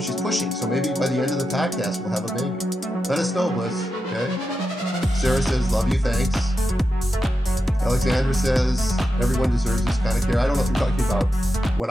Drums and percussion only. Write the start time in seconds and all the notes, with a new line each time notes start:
0.07 closed hi-hat
0.18 closed hi-hat
0.40 closed hi-hat
0.51 closed hi-hat
0.62 closed hi-hat
0.84 closed hi-hat
0.95 closed hi-hat
1.06 closed hi-hat
1.28 closed hi-hat
1.40 closed hi-hat
1.50 closed hi-hat
1.72 closed hi-hat
1.84 closed hi-hat
1.94 closed hi-hat
2.16 closed hi-hat
2.28 closed hi-hat
2.38 closed hi-hat
2.60 closed hi-hat
2.72 closed hi-hat
2.82 closed hi-hat
3.05 closed hi-hat
3.16 closed hi-hat
5.03 kick, closed hi-hat, crash
5.25 open hi-hat
5.37 closed hi-hat
5.47 kick, clap, closed hi-hat
5.69 open hi-hat
5.81 closed hi-hat
5.91 kick, closed hi-hat
6.13 open hi-hat
6.25 closed hi-hat
6.35 kick, clap, closed hi-hat
6.57 open hi-hat
6.69 closed hi-hat
6.79 kick, closed hi-hat
7.01 open hi-hat
7.13 closed hi-hat
7.24 kick, clap, closed hi-hat
7.46 open hi-hat
7.57 closed hi-hat
7.68 kick, closed hi-hat
7.79 open hi-hat
7.90 open hi-hat
8.01 closed hi-hat
8.12 kick, clap, closed hi-hat
8.34 open hi-hat
8.45 closed hi-hat
8.56 kick, closed hi-hat
8.78 open hi-hat
8.89 closed hi-hat
9.00 kick, clap, closed hi-hat
9.22 open hi-hat
9.34 closed hi-hat
9.44 kick, closed hi-hat
9.66 open hi-hat
9.78 closed hi-hat
9.88 kick, clap, closed hi-hat
10.10 open hi-hat
10.22 closed hi-hat
10.33 kick, closed hi-hat
10.55 open hi-hat
10.66 closed hi-hat
10.77 kick, clap, closed hi-hat
10.99 open hi-hat
11.10 closed hi-hat
11.21 kick, closed hi-hat
11.32 open hi-hat
11.43 open hi-hat
11.54 closed hi-hat
11.65 kick, clap, closed hi-hat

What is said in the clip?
she's pushing, so maybe by the end of the podcast we'll have a baby. Let us know, Blyss. Okay. Sarah says love you, thanks. Alexandra says everyone deserves this kind of care. I don't know if you're talking about what